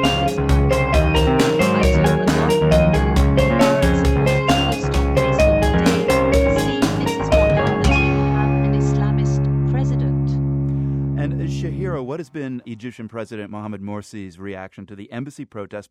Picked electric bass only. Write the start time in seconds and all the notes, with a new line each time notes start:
0.03 C#2
0.38 C#2
0.71 C2
0.94 D#2
1.27 C3
1.60 G#2
1.94 D#2
2.27 D#2
2.61 D#2
2.95 C#2
3.16 C#2
3.50 A#2
3.83 F2
4.16 C#2
4.49 C#2
4.83 C#2
5.17 C2
5.40 G#1
5.74 F2
6.10 C2
6.46 G#1
6.82 G#1
7.20 G#1
7.58 F#1
7.84 C#2